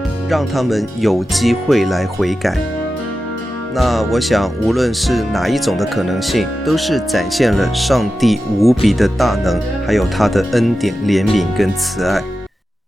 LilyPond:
<<
  \new Staff \with { instrumentName = "Harmonium" } { \time 6/8 \key fis \major \tempo 4. = 48 r2. | r2. | r2. | r2. |
<cis'' eis'' ais''>2. | }
  \new Staff \with { instrumentName = "Clean electric guitar" } { \time 6/8 \key fis \major cis'4 r8 fis'4. | dis'8 ais8 ais8 ais4 r8 | eis'8 cis'16 dis'16 cis'8 cis'8 dis'8 eis'8 | fis'2 dis'8 cis'8~ |
cis'4. fis'4. | }
  \new Staff \with { instrumentName = "Grand piano" } { \time 6/8 \key fis \major <fis ais cis' eis' ais'>4~ <fis ais cis' eis' ais'>16 r16 <fis ais cis' ais' eis''>4~ <fis ais cis' ais' eis''>16 r16 | <fis ais cis' dis' ais'>4~ <fis ais cis' dis' ais'>16 r16 <fis ais cis' dis' cis''>4~ <fis ais cis' dis' cis''>16 r16 | <gis b cis' eis' b'>4~ <gis b cis' eis' b'>16 r16 <gis b cis' eis' b'>4~ <gis b cis' eis' b'>16 r16 | <fis ais b dis' ais'>4~ <fis ais b dis' ais'>16 r16 <fis ais b dis' ais'>4~ <fis ais b dis' ais'>16 r16 |
<fis ais cis' eis' ais'>4~ <fis ais cis' eis' ais'>16 r16 <fis ais cis' ais' eis''>4~ <fis ais cis' ais' eis''>16 r16 | }
  \new Staff \with { instrumentName = "Grand piano" } { \clef bass \time 6/8 \key fis \major <fis,, fis,>2. | <dis, dis>2. | <cis, cis>2. | <b,, b,>2. |
<fis,, fis,>2. | }
  \new Staff \with { instrumentName = "Upright bass" } { \clef bass \time 6/8 \key fis \major fis,8 r4 fis,4. | dis,8 r4 dis,4. | cis,8 r4 cis,4. | b,,8 r4 b,,4. |
fis,,8 r4 fis,,4. | }
  \new DrumStaff \with { instrumentName = "Drums" } \drummode { \time 6/8 <cymc bd>8 cymr8 cymr8 <cymr sn>8 cymr8 cymr8 | <bd cymr>8 cymr8 cymr8 <bd cymr sn>8 cymr8 cymr8 | <bd cymr>8 cymr8 cymr8 <cymr sn>8 cymr8 cymr8 | <bd cymr>8 cymr8 cymr8 <bd cymr sn>8 cymr8 cymr8 |
<bd cymr>8 cymr8 cymr8 <cymr sn>8 cymr8 cymr8 | }
>>